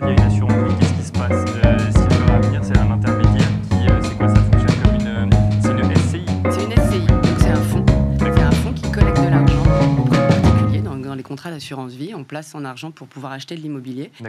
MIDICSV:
0, 0, Header, 1, 4, 480
1, 0, Start_track
1, 0, Tempo, 641026
1, 134, Time_signature, 4, 2, 24, 8
1, 9072, End_track
2, 0, Start_track
2, 0, Title_t, "Clean electric guitar"
2, 0, Program_c, 0, 27
2, 365, Note_on_c, 0, 58, 87
2, 372, Note_on_c, 0, 63, 92
2, 372, Note_on_c, 0, 66, 101
2, 374, Note_on_c, 0, 72, 94
2, 526, Note_off_c, 0, 58, 0
2, 529, Note_off_c, 0, 66, 0
2, 530, Note_off_c, 0, 63, 0
2, 531, Note_off_c, 0, 72, 0
2, 977, Note_on_c, 0, 72, 91
2, 981, Note_on_c, 0, 66, 79
2, 984, Note_on_c, 0, 63, 72
2, 986, Note_on_c, 0, 58, 69
2, 1120, Note_off_c, 0, 72, 0
2, 1121, Note_off_c, 0, 66, 0
2, 1123, Note_off_c, 0, 63, 0
2, 1124, Note_off_c, 0, 58, 0
2, 1220, Note_on_c, 0, 75, 87
2, 1222, Note_on_c, 0, 63, 76
2, 1222, Note_on_c, 0, 66, 78
2, 1225, Note_on_c, 0, 58, 74
2, 1367, Note_off_c, 0, 75, 0
2, 1368, Note_off_c, 0, 66, 0
2, 1369, Note_off_c, 0, 63, 0
2, 1370, Note_off_c, 0, 58, 0
2, 1459, Note_on_c, 0, 72, 66
2, 1461, Note_on_c, 0, 66, 68
2, 1464, Note_on_c, 0, 63, 59
2, 1468, Note_on_c, 0, 58, 55
2, 1564, Note_off_c, 0, 58, 0
2, 1567, Note_off_c, 0, 63, 0
2, 1569, Note_off_c, 0, 66, 0
2, 1569, Note_off_c, 0, 72, 0
2, 1573, Note_on_c, 0, 58, 68
2, 1576, Note_on_c, 0, 63, 65
2, 1578, Note_on_c, 0, 66, 71
2, 1580, Note_on_c, 0, 75, 70
2, 1696, Note_off_c, 0, 58, 0
2, 1697, Note_off_c, 0, 63, 0
2, 1698, Note_off_c, 0, 66, 0
2, 1699, Note_off_c, 0, 75, 0
2, 1707, Note_on_c, 0, 72, 93
2, 1708, Note_on_c, 0, 66, 78
2, 1713, Note_on_c, 0, 63, 72
2, 1714, Note_on_c, 0, 58, 66
2, 1851, Note_off_c, 0, 72, 0
2, 1852, Note_off_c, 0, 66, 0
2, 1854, Note_off_c, 0, 63, 0
2, 1855, Note_off_c, 0, 58, 0
2, 2298, Note_on_c, 0, 58, 87
2, 2299, Note_on_c, 0, 63, 86
2, 2303, Note_on_c, 0, 66, 82
2, 2306, Note_on_c, 0, 72, 97
2, 2450, Note_off_c, 0, 58, 0
2, 2450, Note_off_c, 0, 63, 0
2, 2452, Note_off_c, 0, 66, 0
2, 2454, Note_off_c, 0, 72, 0
2, 2900, Note_on_c, 0, 72, 77
2, 2901, Note_on_c, 0, 66, 76
2, 2906, Note_on_c, 0, 63, 67
2, 2911, Note_on_c, 0, 58, 67
2, 3043, Note_off_c, 0, 72, 0
2, 3044, Note_off_c, 0, 66, 0
2, 3046, Note_off_c, 0, 63, 0
2, 3049, Note_off_c, 0, 58, 0
2, 3145, Note_on_c, 0, 72, 75
2, 3147, Note_on_c, 0, 63, 72
2, 3147, Note_on_c, 0, 66, 81
2, 3152, Note_on_c, 0, 58, 63
2, 3286, Note_off_c, 0, 72, 0
2, 3287, Note_off_c, 0, 63, 0
2, 3287, Note_off_c, 0, 66, 0
2, 3290, Note_off_c, 0, 58, 0
2, 3389, Note_on_c, 0, 75, 75
2, 3390, Note_on_c, 0, 66, 71
2, 3391, Note_on_c, 0, 63, 57
2, 3395, Note_on_c, 0, 58, 55
2, 3496, Note_off_c, 0, 66, 0
2, 3496, Note_off_c, 0, 75, 0
2, 3497, Note_off_c, 0, 63, 0
2, 3499, Note_off_c, 0, 58, 0
2, 4225, Note_on_c, 0, 58, 86
2, 4228, Note_on_c, 0, 63, 82
2, 4231, Note_on_c, 0, 66, 76
2, 4234, Note_on_c, 0, 72, 93
2, 4375, Note_off_c, 0, 58, 0
2, 4376, Note_off_c, 0, 63, 0
2, 4378, Note_off_c, 0, 66, 0
2, 4379, Note_off_c, 0, 72, 0
2, 4829, Note_on_c, 0, 72, 96
2, 4832, Note_on_c, 0, 66, 90
2, 4835, Note_on_c, 0, 63, 81
2, 4838, Note_on_c, 0, 58, 69
2, 4969, Note_off_c, 0, 72, 0
2, 4971, Note_off_c, 0, 66, 0
2, 4972, Note_off_c, 0, 63, 0
2, 4973, Note_off_c, 0, 58, 0
2, 5072, Note_on_c, 0, 66, 76
2, 5072, Note_on_c, 0, 75, 75
2, 5076, Note_on_c, 0, 63, 71
2, 5081, Note_on_c, 0, 58, 70
2, 5216, Note_off_c, 0, 66, 0
2, 5217, Note_off_c, 0, 75, 0
2, 5219, Note_off_c, 0, 63, 0
2, 5221, Note_off_c, 0, 58, 0
2, 5313, Note_on_c, 0, 66, 66
2, 5313, Note_on_c, 0, 72, 65
2, 5319, Note_on_c, 0, 58, 50
2, 5320, Note_on_c, 0, 63, 63
2, 5419, Note_off_c, 0, 66, 0
2, 5419, Note_off_c, 0, 72, 0
2, 5422, Note_off_c, 0, 58, 0
2, 5422, Note_off_c, 0, 63, 0
2, 5430, Note_on_c, 0, 58, 62
2, 5433, Note_on_c, 0, 63, 67
2, 5435, Note_on_c, 0, 66, 74
2, 5438, Note_on_c, 0, 75, 69
2, 5547, Note_off_c, 0, 58, 0
2, 5548, Note_off_c, 0, 63, 0
2, 5550, Note_off_c, 0, 66, 0
2, 5551, Note_off_c, 0, 75, 0
2, 5557, Note_on_c, 0, 72, 81
2, 5564, Note_on_c, 0, 66, 77
2, 5566, Note_on_c, 0, 63, 76
2, 5567, Note_on_c, 0, 58, 65
2, 5699, Note_off_c, 0, 72, 0
2, 5702, Note_off_c, 0, 66, 0
2, 5703, Note_off_c, 0, 63, 0
2, 5704, Note_off_c, 0, 58, 0
2, 6146, Note_on_c, 0, 56, 86
2, 6151, Note_on_c, 0, 65, 91
2, 6152, Note_on_c, 0, 63, 83
2, 6155, Note_on_c, 0, 71, 107
2, 6295, Note_off_c, 0, 56, 0
2, 6298, Note_off_c, 0, 63, 0
2, 6298, Note_off_c, 0, 65, 0
2, 6300, Note_off_c, 0, 71, 0
2, 6753, Note_on_c, 0, 71, 81
2, 6755, Note_on_c, 0, 65, 73
2, 6759, Note_on_c, 0, 63, 83
2, 6761, Note_on_c, 0, 56, 75
2, 6891, Note_off_c, 0, 71, 0
2, 6892, Note_off_c, 0, 65, 0
2, 6894, Note_off_c, 0, 56, 0
2, 6894, Note_off_c, 0, 63, 0
2, 6995, Note_on_c, 0, 65, 79
2, 6996, Note_on_c, 0, 71, 82
2, 6999, Note_on_c, 0, 63, 79
2, 7000, Note_on_c, 0, 56, 78
2, 7137, Note_off_c, 0, 65, 0
2, 7138, Note_off_c, 0, 71, 0
2, 7139, Note_off_c, 0, 63, 0
2, 7140, Note_off_c, 0, 56, 0
2, 7239, Note_on_c, 0, 73, 60
2, 7241, Note_on_c, 0, 65, 57
2, 7246, Note_on_c, 0, 63, 59
2, 7248, Note_on_c, 0, 56, 57
2, 7341, Note_off_c, 0, 73, 0
2, 7342, Note_off_c, 0, 65, 0
2, 7344, Note_off_c, 0, 63, 0
2, 7345, Note_off_c, 0, 56, 0
2, 7585, Note_on_c, 0, 63, 85
2, 7586, Note_on_c, 0, 56, 84
2, 7588, Note_on_c, 0, 65, 103
2, 7590, Note_on_c, 0, 73, 98
2, 7734, Note_off_c, 0, 56, 0
2, 7734, Note_off_c, 0, 63, 0
2, 7735, Note_off_c, 0, 65, 0
2, 7736, Note_off_c, 0, 73, 0
2, 7818, Note_on_c, 0, 58, 89
2, 7825, Note_on_c, 0, 63, 81
2, 7829, Note_on_c, 0, 66, 89
2, 7832, Note_on_c, 0, 72, 90
2, 7969, Note_off_c, 0, 58, 0
2, 7972, Note_off_c, 0, 63, 0
2, 7974, Note_off_c, 0, 66, 0
2, 7976, Note_off_c, 0, 72, 0
2, 9072, End_track
3, 0, Start_track
3, 0, Title_t, "Cello"
3, 0, Program_c, 1, 42
3, 14, Note_on_c, 1, 43, 80
3, 119, Note_off_c, 1, 43, 0
3, 131, Note_on_c, 1, 44, 124
3, 463, Note_off_c, 1, 44, 0
3, 504, Note_on_c, 1, 42, 93
3, 605, Note_off_c, 1, 42, 0
3, 856, Note_on_c, 1, 42, 88
3, 1072, Note_off_c, 1, 42, 0
3, 1099, Note_on_c, 1, 44, 47
3, 1193, Note_off_c, 1, 44, 0
3, 1224, Note_on_c, 1, 44, 96
3, 1325, Note_off_c, 1, 44, 0
3, 1465, Note_on_c, 1, 42, 97
3, 1566, Note_off_c, 1, 42, 0
3, 1579, Note_on_c, 1, 44, 45
3, 1673, Note_off_c, 1, 44, 0
3, 1705, Note_on_c, 1, 44, 95
3, 1807, Note_off_c, 1, 44, 0
3, 1948, Note_on_c, 1, 43, 77
3, 2048, Note_off_c, 1, 43, 0
3, 2059, Note_on_c, 1, 44, 112
3, 2390, Note_off_c, 1, 44, 0
3, 2428, Note_on_c, 1, 44, 92
3, 2529, Note_off_c, 1, 44, 0
3, 2780, Note_on_c, 1, 42, 96
3, 2996, Note_off_c, 1, 42, 0
3, 3018, Note_on_c, 1, 44, 52
3, 3114, Note_off_c, 1, 44, 0
3, 3148, Note_on_c, 1, 44, 106
3, 3250, Note_off_c, 1, 44, 0
3, 3390, Note_on_c, 1, 44, 85
3, 3491, Note_off_c, 1, 44, 0
3, 3632, Note_on_c, 1, 56, 100
3, 3732, Note_off_c, 1, 56, 0
3, 3863, Note_on_c, 1, 43, 83
3, 3968, Note_off_c, 1, 43, 0
3, 3983, Note_on_c, 1, 44, 114
3, 4314, Note_off_c, 1, 44, 0
3, 4353, Note_on_c, 1, 42, 97
3, 4453, Note_off_c, 1, 42, 0
3, 4699, Note_on_c, 1, 42, 81
3, 4917, Note_off_c, 1, 42, 0
3, 4947, Note_on_c, 1, 44, 49
3, 5040, Note_off_c, 1, 44, 0
3, 5068, Note_on_c, 1, 44, 91
3, 5171, Note_off_c, 1, 44, 0
3, 5310, Note_on_c, 1, 42, 82
3, 5412, Note_off_c, 1, 42, 0
3, 5422, Note_on_c, 1, 44, 48
3, 5518, Note_off_c, 1, 44, 0
3, 5549, Note_on_c, 1, 44, 93
3, 5651, Note_off_c, 1, 44, 0
3, 5780, Note_on_c, 1, 36, 89
3, 5886, Note_off_c, 1, 36, 0
3, 5901, Note_on_c, 1, 37, 112
3, 6232, Note_off_c, 1, 37, 0
3, 6267, Note_on_c, 1, 39, 94
3, 6370, Note_off_c, 1, 39, 0
3, 6615, Note_on_c, 1, 37, 82
3, 6834, Note_off_c, 1, 37, 0
3, 6858, Note_on_c, 1, 49, 104
3, 6974, Note_off_c, 1, 49, 0
3, 6979, Note_on_c, 1, 49, 97
3, 7085, Note_off_c, 1, 49, 0
3, 7227, Note_on_c, 1, 51, 87
3, 7329, Note_off_c, 1, 51, 0
3, 7338, Note_on_c, 1, 49, 96
3, 7454, Note_off_c, 1, 49, 0
3, 7469, Note_on_c, 1, 47, 88
3, 7570, Note_off_c, 1, 47, 0
3, 7710, Note_on_c, 1, 43, 90
3, 7810, Note_off_c, 1, 43, 0
3, 7821, Note_on_c, 1, 44, 117
3, 8043, Note_off_c, 1, 44, 0
3, 9072, End_track
4, 0, Start_track
4, 0, Title_t, "Drums"
4, 132, Note_on_c, 9, 36, 99
4, 132, Note_on_c, 9, 42, 73
4, 206, Note_off_c, 9, 42, 0
4, 207, Note_off_c, 9, 36, 0
4, 370, Note_on_c, 9, 42, 55
4, 445, Note_off_c, 9, 42, 0
4, 511, Note_on_c, 9, 38, 34
4, 586, Note_off_c, 9, 38, 0
4, 608, Note_on_c, 9, 42, 79
4, 616, Note_on_c, 9, 38, 102
4, 683, Note_off_c, 9, 42, 0
4, 690, Note_off_c, 9, 38, 0
4, 857, Note_on_c, 9, 42, 84
4, 862, Note_on_c, 9, 38, 35
4, 932, Note_off_c, 9, 42, 0
4, 937, Note_off_c, 9, 38, 0
4, 1097, Note_on_c, 9, 42, 85
4, 1172, Note_off_c, 9, 42, 0
4, 1225, Note_on_c, 9, 36, 101
4, 1300, Note_off_c, 9, 36, 0
4, 1338, Note_on_c, 9, 42, 66
4, 1345, Note_on_c, 9, 38, 38
4, 1412, Note_off_c, 9, 42, 0
4, 1420, Note_off_c, 9, 38, 0
4, 1466, Note_on_c, 9, 36, 93
4, 1541, Note_off_c, 9, 36, 0
4, 1573, Note_on_c, 9, 42, 88
4, 1580, Note_on_c, 9, 38, 112
4, 1648, Note_off_c, 9, 42, 0
4, 1655, Note_off_c, 9, 38, 0
4, 1705, Note_on_c, 9, 36, 91
4, 1780, Note_off_c, 9, 36, 0
4, 1817, Note_on_c, 9, 42, 70
4, 1892, Note_off_c, 9, 42, 0
4, 2056, Note_on_c, 9, 42, 73
4, 2058, Note_on_c, 9, 36, 106
4, 2131, Note_off_c, 9, 42, 0
4, 2133, Note_off_c, 9, 36, 0
4, 2296, Note_on_c, 9, 42, 59
4, 2370, Note_off_c, 9, 42, 0
4, 2426, Note_on_c, 9, 36, 87
4, 2431, Note_on_c, 9, 38, 31
4, 2501, Note_off_c, 9, 36, 0
4, 2506, Note_off_c, 9, 38, 0
4, 2539, Note_on_c, 9, 42, 84
4, 2546, Note_on_c, 9, 38, 108
4, 2614, Note_off_c, 9, 42, 0
4, 2621, Note_off_c, 9, 38, 0
4, 2779, Note_on_c, 9, 42, 90
4, 2854, Note_off_c, 9, 42, 0
4, 2909, Note_on_c, 9, 36, 87
4, 2984, Note_off_c, 9, 36, 0
4, 3024, Note_on_c, 9, 42, 103
4, 3099, Note_off_c, 9, 42, 0
4, 3258, Note_on_c, 9, 42, 74
4, 3262, Note_on_c, 9, 36, 88
4, 3266, Note_on_c, 9, 38, 36
4, 3333, Note_off_c, 9, 42, 0
4, 3337, Note_off_c, 9, 36, 0
4, 3340, Note_off_c, 9, 38, 0
4, 3391, Note_on_c, 9, 36, 83
4, 3466, Note_off_c, 9, 36, 0
4, 3504, Note_on_c, 9, 42, 87
4, 3511, Note_on_c, 9, 38, 108
4, 3579, Note_off_c, 9, 42, 0
4, 3585, Note_off_c, 9, 38, 0
4, 3630, Note_on_c, 9, 36, 107
4, 3632, Note_on_c, 9, 38, 38
4, 3705, Note_off_c, 9, 36, 0
4, 3707, Note_off_c, 9, 38, 0
4, 3742, Note_on_c, 9, 42, 76
4, 3817, Note_off_c, 9, 42, 0
4, 3981, Note_on_c, 9, 42, 74
4, 3982, Note_on_c, 9, 36, 104
4, 4056, Note_off_c, 9, 42, 0
4, 4057, Note_off_c, 9, 36, 0
4, 4116, Note_on_c, 9, 38, 37
4, 4191, Note_off_c, 9, 38, 0
4, 4219, Note_on_c, 9, 42, 57
4, 4294, Note_off_c, 9, 42, 0
4, 4357, Note_on_c, 9, 38, 34
4, 4432, Note_off_c, 9, 38, 0
4, 4456, Note_on_c, 9, 42, 84
4, 4464, Note_on_c, 9, 38, 113
4, 4531, Note_off_c, 9, 42, 0
4, 4538, Note_off_c, 9, 38, 0
4, 4697, Note_on_c, 9, 42, 78
4, 4703, Note_on_c, 9, 38, 36
4, 4772, Note_off_c, 9, 42, 0
4, 4778, Note_off_c, 9, 38, 0
4, 4935, Note_on_c, 9, 42, 86
4, 5010, Note_off_c, 9, 42, 0
4, 5068, Note_on_c, 9, 36, 97
4, 5143, Note_off_c, 9, 36, 0
4, 5174, Note_on_c, 9, 42, 72
4, 5181, Note_on_c, 9, 38, 39
4, 5248, Note_off_c, 9, 42, 0
4, 5256, Note_off_c, 9, 38, 0
4, 5308, Note_on_c, 9, 36, 92
4, 5383, Note_off_c, 9, 36, 0
4, 5416, Note_on_c, 9, 42, 98
4, 5423, Note_on_c, 9, 38, 107
4, 5491, Note_off_c, 9, 42, 0
4, 5498, Note_off_c, 9, 38, 0
4, 5549, Note_on_c, 9, 36, 98
4, 5623, Note_off_c, 9, 36, 0
4, 5656, Note_on_c, 9, 42, 79
4, 5730, Note_off_c, 9, 42, 0
4, 5897, Note_on_c, 9, 42, 80
4, 5900, Note_on_c, 9, 36, 109
4, 5972, Note_off_c, 9, 42, 0
4, 5975, Note_off_c, 9, 36, 0
4, 6133, Note_on_c, 9, 42, 64
4, 6208, Note_off_c, 9, 42, 0
4, 6266, Note_on_c, 9, 36, 90
4, 6268, Note_on_c, 9, 38, 34
4, 6341, Note_off_c, 9, 36, 0
4, 6343, Note_off_c, 9, 38, 0
4, 6374, Note_on_c, 9, 42, 86
4, 6381, Note_on_c, 9, 38, 118
4, 6449, Note_off_c, 9, 42, 0
4, 6456, Note_off_c, 9, 38, 0
4, 6616, Note_on_c, 9, 42, 88
4, 6691, Note_off_c, 9, 42, 0
4, 6747, Note_on_c, 9, 36, 92
4, 6822, Note_off_c, 9, 36, 0
4, 6856, Note_on_c, 9, 42, 96
4, 6931, Note_off_c, 9, 42, 0
4, 7089, Note_on_c, 9, 46, 72
4, 7097, Note_on_c, 9, 38, 37
4, 7098, Note_on_c, 9, 36, 87
4, 7164, Note_off_c, 9, 46, 0
4, 7172, Note_off_c, 9, 38, 0
4, 7173, Note_off_c, 9, 36, 0
4, 7226, Note_on_c, 9, 36, 88
4, 7301, Note_off_c, 9, 36, 0
4, 7339, Note_on_c, 9, 38, 60
4, 7414, Note_off_c, 9, 38, 0
4, 7578, Note_on_c, 9, 38, 94
4, 7653, Note_off_c, 9, 38, 0
4, 7708, Note_on_c, 9, 38, 115
4, 7783, Note_off_c, 9, 38, 0
4, 7815, Note_on_c, 9, 43, 103
4, 7820, Note_on_c, 9, 38, 90
4, 7890, Note_off_c, 9, 43, 0
4, 7895, Note_off_c, 9, 38, 0
4, 9072, End_track
0, 0, End_of_file